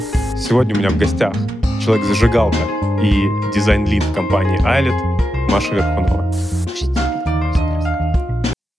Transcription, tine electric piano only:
0, 0, Header, 1, 2, 480
1, 0, Start_track
1, 0, Tempo, 592300
1, 117, Time_signature, 5, 3, 24, 8
1, 6914, End_track
2, 0, Start_track
2, 0, Title_t, "Tine electric piano"
2, 0, Program_c, 0, 4
2, 0, Note_on_c, 0, 62, 61
2, 88, Note_off_c, 0, 62, 0
2, 121, Note_on_c, 0, 60, 74
2, 542, Note_off_c, 0, 60, 0
2, 600, Note_on_c, 0, 58, 63
2, 811, Note_off_c, 0, 58, 0
2, 841, Note_on_c, 0, 60, 75
2, 1052, Note_off_c, 0, 60, 0
2, 1082, Note_on_c, 0, 58, 69
2, 1293, Note_off_c, 0, 58, 0
2, 1325, Note_on_c, 0, 60, 81
2, 1746, Note_off_c, 0, 60, 0
2, 1804, Note_on_c, 0, 65, 67
2, 2014, Note_off_c, 0, 65, 0
2, 2042, Note_on_c, 0, 63, 81
2, 2254, Note_off_c, 0, 63, 0
2, 2282, Note_on_c, 0, 62, 69
2, 2494, Note_off_c, 0, 62, 0
2, 2523, Note_on_c, 0, 63, 73
2, 2945, Note_off_c, 0, 63, 0
2, 3005, Note_on_c, 0, 65, 63
2, 3215, Note_off_c, 0, 65, 0
2, 3248, Note_on_c, 0, 63, 78
2, 3457, Note_off_c, 0, 63, 0
2, 3490, Note_on_c, 0, 63, 66
2, 3698, Note_off_c, 0, 63, 0
2, 3726, Note_on_c, 0, 60, 77
2, 4146, Note_off_c, 0, 60, 0
2, 4206, Note_on_c, 0, 65, 65
2, 4416, Note_off_c, 0, 65, 0
2, 4447, Note_on_c, 0, 63, 77
2, 4656, Note_off_c, 0, 63, 0
2, 4682, Note_on_c, 0, 62, 68
2, 4893, Note_off_c, 0, 62, 0
2, 4924, Note_on_c, 0, 63, 74
2, 5343, Note_off_c, 0, 63, 0
2, 5403, Note_on_c, 0, 65, 67
2, 5613, Note_off_c, 0, 65, 0
2, 5645, Note_on_c, 0, 63, 76
2, 5853, Note_off_c, 0, 63, 0
2, 5886, Note_on_c, 0, 63, 72
2, 6093, Note_off_c, 0, 63, 0
2, 6127, Note_on_c, 0, 62, 81
2, 6543, Note_off_c, 0, 62, 0
2, 6603, Note_on_c, 0, 65, 66
2, 6811, Note_off_c, 0, 65, 0
2, 6841, Note_on_c, 0, 63, 76
2, 6914, Note_off_c, 0, 63, 0
2, 6914, End_track
0, 0, End_of_file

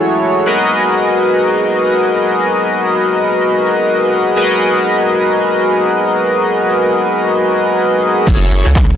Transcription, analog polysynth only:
0, 0, Header, 1, 2, 480
1, 0, Start_track
1, 0, Tempo, 500000
1, 8613, End_track
2, 0, Start_track
2, 0, Title_t, "Analog polysynth"
2, 0, Program_c, 0, 90
2, 0, Note_on_c, 0, 64, 73
2, 0, Note_on_c, 0, 66, 68
2, 0, Note_on_c, 0, 68, 68
2, 0, Note_on_c, 0, 69, 66
2, 0, Note_on_c, 0, 73, 82
2, 423, Note_off_c, 0, 64, 0
2, 425, Note_off_c, 0, 66, 0
2, 427, Note_off_c, 0, 68, 0
2, 428, Note_off_c, 0, 69, 0
2, 430, Note_off_c, 0, 73, 0
2, 442, Note_on_c, 0, 66, 73
2, 445, Note_on_c, 0, 68, 66
2, 449, Note_on_c, 0, 70, 67
2, 452, Note_on_c, 0, 71, 69
2, 455, Note_on_c, 0, 75, 84
2, 4169, Note_off_c, 0, 66, 0
2, 4171, Note_off_c, 0, 68, 0
2, 4173, Note_off_c, 0, 70, 0
2, 4174, Note_off_c, 0, 71, 0
2, 4176, Note_off_c, 0, 75, 0
2, 4188, Note_on_c, 0, 66, 74
2, 4192, Note_on_c, 0, 68, 69
2, 4195, Note_on_c, 0, 70, 69
2, 4198, Note_on_c, 0, 71, 70
2, 4201, Note_on_c, 0, 75, 85
2, 7916, Note_off_c, 0, 66, 0
2, 7918, Note_off_c, 0, 68, 0
2, 7919, Note_off_c, 0, 70, 0
2, 7921, Note_off_c, 0, 71, 0
2, 7922, Note_off_c, 0, 75, 0
2, 7937, Note_on_c, 0, 64, 88
2, 7939, Note_on_c, 0, 66, 80
2, 7941, Note_on_c, 0, 68, 81
2, 7942, Note_on_c, 0, 69, 83
2, 7944, Note_on_c, 0, 73, 96
2, 8112, Note_off_c, 0, 64, 0
2, 8113, Note_off_c, 0, 66, 0
2, 8114, Note_off_c, 0, 68, 0
2, 8115, Note_off_c, 0, 69, 0
2, 8115, Note_off_c, 0, 73, 0
2, 8172, Note_on_c, 0, 64, 79
2, 8173, Note_on_c, 0, 66, 73
2, 8175, Note_on_c, 0, 68, 75
2, 8177, Note_on_c, 0, 69, 75
2, 8179, Note_on_c, 0, 73, 86
2, 8347, Note_off_c, 0, 64, 0
2, 8347, Note_off_c, 0, 66, 0
2, 8348, Note_off_c, 0, 68, 0
2, 8349, Note_off_c, 0, 69, 0
2, 8350, Note_off_c, 0, 73, 0
2, 8613, End_track
0, 0, End_of_file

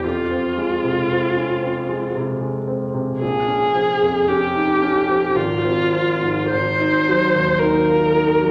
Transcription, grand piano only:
0, 0, Header, 1, 2, 480
1, 0, Start_track
1, 0, Key_signature, -4, "minor"
1, 0, Tempo, 1063830
1, 18, Time_signature, 3, 2, 24, 8
1, 2418, Tempo, 1156069
1, 2898, Tempo, 1084991
1, 3780, End_track
2, 0, Start_track
2, 0, Title_t, "Grand piano"
2, 0, Program_c, 0, 0
2, 0, Control_c, 0, 64, 127
2, 19, Note_on_c, 0, 41, 36
2, 26, Control_c, 0, 64, 0
2, 95, Control_c, 0, 64, 127
2, 139, Note_on_c, 0, 60, 28
2, 261, Note_on_c, 0, 56, 31
2, 329, Note_off_c, 0, 60, 0
2, 377, Note_on_c, 0, 48, 31
2, 450, Note_off_c, 0, 56, 0
2, 497, Note_on_c, 0, 60, 34
2, 569, Note_off_c, 0, 48, 0
2, 616, Note_on_c, 0, 61, 25
2, 689, Note_off_c, 0, 60, 0
2, 734, Note_on_c, 0, 60, 32
2, 736, Note_off_c, 0, 61, 0
2, 853, Note_on_c, 0, 56, 28
2, 927, Note_off_c, 0, 60, 0
2, 971, Note_on_c, 0, 48, 33
2, 1045, Note_off_c, 0, 56, 0
2, 1087, Note_on_c, 0, 56, 30
2, 1164, Note_off_c, 0, 48, 0
2, 1208, Note_on_c, 0, 60, 31
2, 1281, Note_off_c, 0, 56, 0
2, 1328, Note_on_c, 0, 48, 32
2, 1401, Note_off_c, 0, 60, 0
2, 1434, Note_off_c, 0, 41, 0
2, 1449, Note_off_c, 0, 48, 0
2, 1451, Note_on_c, 0, 34, 38
2, 1458, Control_c, 0, 64, 0
2, 1517, Control_c, 0, 64, 127
2, 1567, Note_on_c, 0, 61, 34
2, 1688, Note_on_c, 0, 53, 33
2, 1762, Note_off_c, 0, 61, 0
2, 1813, Note_on_c, 0, 41, 33
2, 1883, Note_off_c, 0, 53, 0
2, 1933, Note_on_c, 0, 61, 36
2, 2006, Note_off_c, 0, 41, 0
2, 2055, Note_on_c, 0, 63, 27
2, 2126, Note_off_c, 0, 61, 0
2, 2175, Note_off_c, 0, 63, 0
2, 2175, Note_on_c, 0, 61, 36
2, 2296, Note_on_c, 0, 53, 31
2, 2370, Note_off_c, 0, 61, 0
2, 2401, Note_off_c, 0, 34, 0
2, 2416, Note_on_c, 0, 32, 45
2, 2419, Note_off_c, 0, 53, 0
2, 2426, Control_c, 0, 64, 0
2, 2494, Control_c, 0, 64, 127
2, 2535, Note_on_c, 0, 60, 36
2, 2655, Note_on_c, 0, 53, 33
2, 2730, Note_off_c, 0, 60, 0
2, 2778, Note_on_c, 0, 44, 32
2, 2850, Note_off_c, 0, 53, 0
2, 2883, Note_off_c, 0, 32, 0
2, 2898, Note_off_c, 0, 44, 0
2, 2900, Note_on_c, 0, 32, 44
2, 2906, Control_c, 0, 64, 0
2, 2993, Control_c, 0, 64, 127
2, 3023, Note_on_c, 0, 63, 34
2, 3150, Note_on_c, 0, 54, 37
2, 3216, Note_off_c, 0, 63, 0
2, 3267, Note_on_c, 0, 39, 31
2, 3337, Note_off_c, 0, 54, 0
2, 3385, Note_on_c, 0, 63, 38
2, 3454, Note_off_c, 0, 39, 0
2, 3501, Note_on_c, 0, 65, 29
2, 3572, Note_off_c, 0, 63, 0
2, 3619, Note_off_c, 0, 65, 0
2, 3619, Note_on_c, 0, 63, 36
2, 3737, Note_on_c, 0, 54, 32
2, 3780, Note_off_c, 0, 32, 0
2, 3780, Note_off_c, 0, 54, 0
2, 3780, Note_off_c, 0, 63, 0
2, 3780, End_track
0, 0, End_of_file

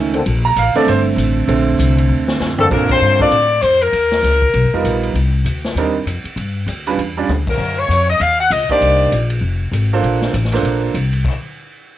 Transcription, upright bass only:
0, 0, Header, 1, 3, 480
1, 0, Start_track
1, 0, Key_signature, -2, "major"
1, 0, Tempo, 304878
1, 422, Time_signature, 4, 2, 24, 8
1, 18847, End_track
2, 0, Start_track
2, 0, Title_t, "Upright bass"
2, 0, Program_c, 0, 32
2, 0, Note_on_c, 0, 37, 91
2, 393, Note_off_c, 0, 37, 0
2, 411, Note_on_c, 0, 34, 98
2, 875, Note_off_c, 0, 34, 0
2, 884, Note_on_c, 0, 33, 93
2, 1160, Note_off_c, 0, 33, 0
2, 1367, Note_on_c, 0, 31, 94
2, 1820, Note_off_c, 0, 31, 0
2, 1829, Note_on_c, 0, 33, 92
2, 2309, Note_off_c, 0, 33, 0
2, 2325, Note_on_c, 0, 34, 89
2, 2797, Note_off_c, 0, 34, 0
2, 2811, Note_on_c, 0, 36, 97
2, 3280, Note_off_c, 0, 36, 0
2, 3291, Note_on_c, 0, 38, 93
2, 3760, Note_off_c, 0, 38, 0
2, 3782, Note_on_c, 0, 41, 90
2, 4246, Note_off_c, 0, 41, 0
2, 4257, Note_on_c, 0, 46, 80
2, 4724, Note_off_c, 0, 46, 0
2, 4739, Note_on_c, 0, 43, 86
2, 5190, Note_off_c, 0, 43, 0
2, 5200, Note_on_c, 0, 45, 83
2, 5676, Note_off_c, 0, 45, 0
2, 5706, Note_on_c, 0, 41, 80
2, 6170, Note_off_c, 0, 41, 0
2, 6178, Note_on_c, 0, 39, 81
2, 6646, Note_off_c, 0, 39, 0
2, 6654, Note_on_c, 0, 37, 87
2, 7125, Note_off_c, 0, 37, 0
2, 7143, Note_on_c, 0, 35, 85
2, 7305, Note_on_c, 0, 31, 56
2, 7329, Note_off_c, 0, 35, 0
2, 7448, Note_off_c, 0, 31, 0
2, 7458, Note_on_c, 0, 29, 67
2, 7610, Note_off_c, 0, 29, 0
2, 7623, Note_on_c, 0, 34, 82
2, 8081, Note_off_c, 0, 34, 0
2, 8091, Note_on_c, 0, 36, 88
2, 8564, Note_off_c, 0, 36, 0
2, 8576, Note_on_c, 0, 38, 85
2, 9044, Note_off_c, 0, 38, 0
2, 9053, Note_on_c, 0, 39, 82
2, 9527, Note_off_c, 0, 39, 0
2, 9536, Note_on_c, 0, 41, 78
2, 9810, Note_off_c, 0, 41, 0
2, 10016, Note_on_c, 0, 43, 80
2, 10488, Note_off_c, 0, 43, 0
2, 10496, Note_on_c, 0, 38, 83
2, 10968, Note_off_c, 0, 38, 0
2, 10986, Note_on_c, 0, 40, 80
2, 11454, Note_off_c, 0, 40, 0
2, 11471, Note_on_c, 0, 38, 80
2, 11919, Note_off_c, 0, 38, 0
2, 11929, Note_on_c, 0, 42, 83
2, 12405, Note_off_c, 0, 42, 0
2, 12414, Note_on_c, 0, 41, 87
2, 12887, Note_off_c, 0, 41, 0
2, 12909, Note_on_c, 0, 39, 87
2, 13375, Note_off_c, 0, 39, 0
2, 13389, Note_on_c, 0, 37, 82
2, 13658, Note_off_c, 0, 37, 0
2, 13871, Note_on_c, 0, 36, 82
2, 14336, Note_off_c, 0, 36, 0
2, 14350, Note_on_c, 0, 34, 85
2, 14808, Note_off_c, 0, 34, 0
2, 14817, Note_on_c, 0, 29, 83
2, 15288, Note_off_c, 0, 29, 0
2, 15296, Note_on_c, 0, 32, 84
2, 15767, Note_off_c, 0, 32, 0
2, 15790, Note_on_c, 0, 34, 89
2, 16254, Note_off_c, 0, 34, 0
2, 16270, Note_on_c, 0, 33, 87
2, 16726, Note_off_c, 0, 33, 0
2, 16735, Note_on_c, 0, 34, 84
2, 17206, Note_off_c, 0, 34, 0
2, 17229, Note_on_c, 0, 36, 86
2, 17693, Note_off_c, 0, 36, 0
2, 18847, End_track
3, 0, Start_track
3, 0, Title_t, "Muted upright bass strokes"
3, 1176, Note_on_c, 9, 29, 44
3, 1333, Note_off_c, 9, 29, 0
3, 9827, Note_on_c, 9, 29, 41
3, 9985, Note_off_c, 9, 29, 0
3, 13681, Note_on_c, 9, 29, 38
3, 13839, Note_off_c, 9, 29, 0
3, 18847, End_track
0, 0, End_of_file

